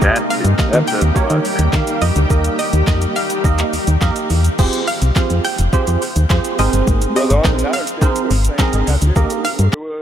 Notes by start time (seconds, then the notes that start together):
Already playing: A#3
0.01 D#2 D#3 G3 A#3 D#4 G4 A#4 D#5, kick, shaker
0.16 closed hi-hat, shaker
0.30 F5, open hi-hat, shaker
0.44 G2, closed hi-hat, shaker
0.59 D#3 A#3 D#4 G4 A#4 D#5 F5, kick, snare, clap, shaker
0.73 D#3, closed hi-hat, shaker
0.87 G5, open hi-hat, shaker
1.01 D#2, closed hi-hat, shaker
1.16 D#3 A#3 D#4 G4 A#4 C#5, kick, shaker
1.30 D#3, closed hi-hat, shaker
1.45 open hi-hat, shaker
1.59 D#2, closed hi-hat, shaker
1.73 D#3 A#3 D#4 G4 A#4 F5, kick, snare, clap, shaker
1.87 closed hi-hat, shaker
2.02 F2 D#5, open hi-hat, shaker
2.16 D2, closed hi-hat, shaker
2.30 D#2 A#3 D#4 G4 A#4 D#5, kick, shaker
2.44 closed hi-hat, shaker
2.59 D#5, open hi-hat, shaker
2.73 D#2, closed hi-hat, shaker
2.87 F2 A#3 D#4 G4 A#4 D#5, kick, snare, clap, shaker
3.02 closed hi-hat, shaker
3.16 F5, open hi-hat, shaker
3.30 closed hi-hat, shaker
3.44 D#2 A#3 D#4 G4 A#4 D#5, kick, shaker
3.58 clap, closed hi-hat, shaker
3.73 D#2, open hi-hat, shaker
3.87 D#2, closed hi-hat, shaker
4.01 F2 A#3 D#4 G4 A#4 D#5, kick, snare, clap, shaker
4.16 closed hi-hat, shaker
4.30 E2, open hi-hat, shaker
4.44 closed hi-hat, shaker
4.59 F1 C4 F4 G4 G#4 C5, kick, crash, shaker
4.73 closed hi-hat, shaker
4.87 F5, open hi-hat, shaker
5.02 C2, closed hi-hat, shaker
5.16 C4 F4 G4 G#4 C5 F5, kick, snare, clap, shaker
5.30 F2, closed hi-hat, shaker
5.45 G5, open hi-hat, shaker
5.58 F1, closed hi-hat, shaker
5.73 F2 C4 F4 G4 G#4 C5, kick, shaker
5.87 F2, closed hi-hat, shaker
6.02 open hi-hat, shaker
6.16 D#2, closed hi-hat, shaker
6.30 F2 C4 F4 G4 G#4 C5, kick, snare, clap, shaker
6.44 closed hi-hat, shaker
6.59 G#1 C4 D#4 G#4 A#4 C5 D#5, open hi-hat, shaker
6.73 G1, closed hi-hat, shaker
6.87 G#1, kick, shaker
7.02 closed hi-hat, shaker
7.16 D#5, open hi-hat, shaker
7.30 G#1, closed hi-hat, shaker
7.44 A#1 C4 D#4 G#4 A#4 C5 D#5, kick, snare, clap, shaker
7.59 closed hi-hat, shaker
7.73 F5, open hi-hat, shaker
7.87 closed hi-hat, shaker
8.01 C4 D#4 G#4 A#4 C5, kick, shaker
8.16 closed hi-hat, shaker
8.30 G#1, open hi-hat, shaker
8.45 closed hi-hat, shaker
8.59 C4 D#4 G#4 A#4 D#5, kick, snare, clap, shaker
8.73 G#1, closed hi-hat, shaker
8.87 C#2, open hi-hat, shaker
9.02 D2, closed hi-hat, shaker
9.16 D#2 A#3 D#4 G4 A#4 D#5, kick, shaker
9.30 closed hi-hat, shaker
9.45 F5, open hi-hat, shaker
9.59 G2, closed hi-hat, shaker